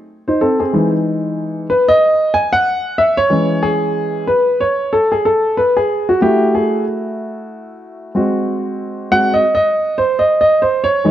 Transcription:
0.28 0.41 D#4 medium
0.28 0.40 C5 medium
0.41 0.59 C4 medium
0.41 0.59 A4 medium
0.60 0.91 C4 medium
0.60 0.91 G#4 medium
0.73 1.66 E3 medium
0.73 1.66 G#3 soft
0.73 1.66 D#4 medium
1.70 1.90 B4 medium
1.89 2.36 D#5 loud
2.34 2.54 G#5 loud
2.53 3.00 F#5 loud
2.98 3.18 E5 medium
3.17 3.65 C#5 loud
3.30 4.23 E3 medium
3.30 4.24 G#3 soft
3.30 4.24 C#4 medium
3.63 4.30 G#4 medium
4.28 4.61 B4 medium
4.61 4.94 C#5 medium
4.93 5.12 A4 medium
5.12 5.25 G#4 medium
5.25 5.58 A4 medium
5.57 5.77 B4 medium
5.77 6.10 G#4 medium
6.09 6.20 F#4 medium
6.21 8.11 A3 medium
6.21 8.12 E4 medium
6.21 8.11 F#4 medium
6.21 6.52 G4 medium
6.55 6.84 G#4 medium
8.15 9.10 G#3 medium
8.15 9.10 C4 medium
8.15 9.11 F#4 medium
9.11 9.41 G#3 soft
9.11 9.41 C4 soft
9.11 9.41 F#4 medium
9.11 9.34 F#5 loud
9.34 9.53 D#5 medium
9.55 9.99 D#5 medium
9.98 10.20 C5 medium
10.19 10.39 D#5 medium
10.41 10.61 D#5 medium
10.62 10.84 C5 medium
10.84 11.11 C#5 loud
11.04 11.11 E3 medium
11.04 11.11 G#3 medium
11.04 11.11 D#4 medium

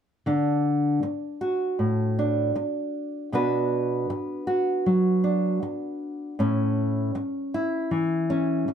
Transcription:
0.26 1.02 D3 medium
0.26 2.17 D4 soft
1.03 muted nylon-string guitar stroke medium
1.41 3.29 F#4 medium
1.79 2.54 A2 medium
2.19 3.29 D4 soft
2.56 muted nylon-string guitar stroke medium
3.32 4.09 B2 medium
3.32 6.42 B3 soft
3.32 5.23 D4 soft
3.32 4.46 F#4 medium
3.32 6.42 B4 medium
4.10 muted nylon-string guitar stroke medium
4.47 6.34 F#4 medium
4.86 5.61 F#3 medium
5.24 6.34 D4 soft
5.63 muted nylon-string guitar stroke medium
6.39 7.15 A2 medium
6.39 8.29 C#4 medium
7.15 muted nylon-string guitar stroke medium
7.54 8.74 E4 medium
7.91 8.67 E3 medium
8.30 8.74 C#4 soft
8.68 muted nylon-string guitar stroke medium

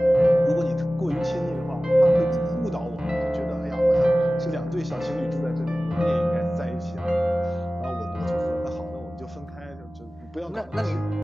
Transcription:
0.00 0.24 D2 medium
0.00 0.26 F3 soft
0.00 3.17 C4 soft
0.00 2.12 E4 soft
0.00 1.82 C5 medium
0.00 2.14 D5 medium
0.00 3.08 E5 medium
0.14 1.09 C2 medium
0.14 1.12 E3 soft
0.18 1.15 A3 soft
0.18 1.17 D4 soft
0.18 0.31 A4 medium
0.24 2.17 G4 medium
1.10 2.13 C2 medium
1.10 2.14 E3 soft
1.16 2.09 A3 soft
1.16 4.00 D4 soft
1.21 4.99 A4 medium
1.84 3.71 C5 medium
2.05 2.97 D2 medium
2.05 3.00 F3 soft
2.10 3.02 A3 soft
2.10 3.05 E4 soft
2.15 5.66 D5 medium
2.98 4.01 D2 medium
2.98 4.03 F3 soft
3.04 3.98 A3 soft
3.04 6.01 E4 soft
3.09 6.03 E5 medium
3.72 7.62 C5 medium
3.94 4.89 C2 medium
3.94 4.91 E3 soft
3.99 4.94 A3 soft
3.99 4.97 D4 medium
4.04 5.97 G4 medium
4.90 5.98 C2 medium
4.90 5.99 E3 medium
4.95 6.00 A3 medium
4.95 6.02 D4 soft
5.00 6.03 A4 medium
5.67 6.04 D5 medium
5.91 6.96 F2 medium
5.91 6.99 F3 soft
5.95 7.02 G#3 soft
5.95 7.04 G4 soft
6.01 7.82 D#5 medium
6.97 8.23 F2 medium
6.97 8.16 F3 soft
7.03 8.26 G#3 soft
7.03 8.22 G4 soft
7.08 10.98 F5 medium
7.84 11.22 D#5 medium
8.15 10.71 D#2 soft
8.15 11.22 F3 soft
8.20 11.11 C4 soft
8.20 10.75 G4 soft
8.25 10.77 A#4 medium
10.72 11.22 G#1 medium
10.72 11.22 G#2 medium
10.72 11.22 G#4 medium
10.91 11.22 D#3 soft
11.12 11.22 C4 medium

